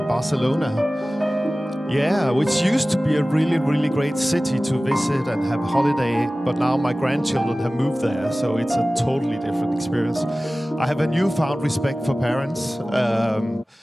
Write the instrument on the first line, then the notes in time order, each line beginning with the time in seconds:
grand piano
Already playing: D#2 D#5
0.15 G#3
0.36 C4
0.58 D#3
0.77 C4 D5
1.01 G#3
1.21 C4 D#5
1.44 D#3
1.66 C4
1.86 G#3
2.08 G3
2.28 G#3
2.47 D#2 C5
2.70 G#3
2.90 C4
3.10 D#3
3.30 C4
3.50 G#3
3.70 C4
3.90 D#3
4.11 C4
4.32 G#3
4.53 G3
4.73 G#3
4.91 A#1 C6
5.13 A#3
5.33 D4
5.53 F2
5.72 D4 A#5
5.94 A#3
6.13 D4 G#5
6.35 F2
6.56 D4
6.77 A#3
6.96 G#3
7.17 A#3
7.36 C2 G5
7.59 A#3
7.81 C4
8.02 G2
8.24 C4 D#5
8.48 A#3
8.70 A#1 F5
8.95 A#3
9.19 D4
9.43 F2
9.68 D4
9.92 A#3
10.16 D#2 D#5
10.44 A#3
10.71 D#4
10.96 A#2
11.22 D#4
11.49 A#3
11.76 D#4
12.02 A#2
12.29 D#4
12.56 A#3
12.83 G#3
13.10 A#3
13.36 A#2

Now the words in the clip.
Barcelona. Yeah, which used to be a really, really great city to visit and have a holiday, but now my grandchildren have moved there, so it's a totally different experience. I have a newfound respect for parents. Um,